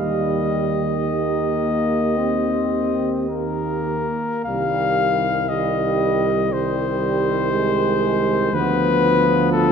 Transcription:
Already playing: tuba D#2, trombone D#3, trombone section G3, french horn section G4, flugelhorn D#5
1.06 trombone section A#3
2.16 trombone section C4
3.29 trombone section A#3, flugelhorn A#4
4.44 tuba C2, trombone D#3, trombone section G3, french horn section G4, flugelhorn F5
5.49 trombone D#3, trombone section G3, french horn section G4, flugelhorn D#5
6.52 trombone D#3, trombone section G3, french horn section G4, flugelhorn C5
7.52 trombone section G#3
8.52 tuba D2, trombone F3, trombone section B3, french horn section F4, flugelhorn B4
9.52 flugelhorn A4

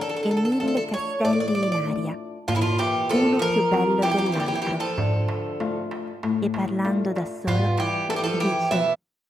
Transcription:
0.00 nylon-string guitar D3, bouzouki A4
0.09 bouzouki A4
0.16 bouzouki A4
0.23 bouzouki A4
0.31 bouzouki A4
0.37 bouzouki A4
0.45 bouzouki A4
0.52 bouzouki A4
0.60 nylon-string guitar A3 D4 F4, bouzouki A4
0.68 bouzouki A4
0.77 bouzouki A4
0.94 bouzouki C#5
1.24 nylon-string guitar A2, bouzouki D5
1.33 bouzouki D5
1.40 bouzouki D5
1.48 bouzouki D5
1.55 bouzouki D5
1.63 bouzouki D5
1.72 bouzouki D5
1.86 nylon-string guitar A3 D4 F4
2.48 nylon-string guitar A#2, bouzouki D3 F4, darbuka dum
2.55 bouzouki C#3 E4
2.61 bouzouki D3 F4
2.78 bouzouki E3 G4, darbuka tek
3.09 bouzouki F3 A4, nylon-string guitar A#3 D4 F4, darbuka tek
3.39 bouzouki F3 A#4, darbuka tek
3.58 darbuka tek
3.73 nylon-string guitar F2, darbuka tek
4.02 bouzouki E3 G4, darbuka tek
4.10 bouzouki E3 G4
4.18 bouzouki E3 G4
4.25 bouzouki E3 G4
4.32 bouzouki E3 G4, nylon-string guitar A#3 D4 F4, darbuka tek
4.40 bouzouki E3 G4
4.46 bouzouki E3 G4
4.54 bouzouki E3 G4
4.62 bouzouki E3 G4
4.66 darbuka tek
4.80 bouzouki F3 A4, darbuka tek
4.98 nylon-string guitar D3, darbuka dum
5.29 darbuka tek
5.60 nylon-string guitar A3 D4 F4, darbuka tek
5.91 darbuka tek
6.07 darbuka tek
6.23 nylon-string guitar A2, darbuka tek
6.54 darbuka tek
6.85 nylon-string guitar A3 D4 F4, darbuka tek
7.16 darbuka tek
7.32 darbuka tek
7.47 nylon-string guitar G3, bouzouki B3 F4, darbuka dum
7.77 bouzouki E3 G4, darbuka tek
8.09 bouzouki E3 A4, nylon-string guitar B3 E4 G4, darbuka tek
8.16 bouzouki E3 G4
8.24 bouzouki F3 A4
8.40 bouzouki E3 G4, darbuka tek
8.57 darbuka tek
8.71 nylon-string guitar B2, bouzouki B3 E5, darbuka tek

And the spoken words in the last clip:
e mille castelli in aria, uno più bello dell'altro. E parlando da solo, dice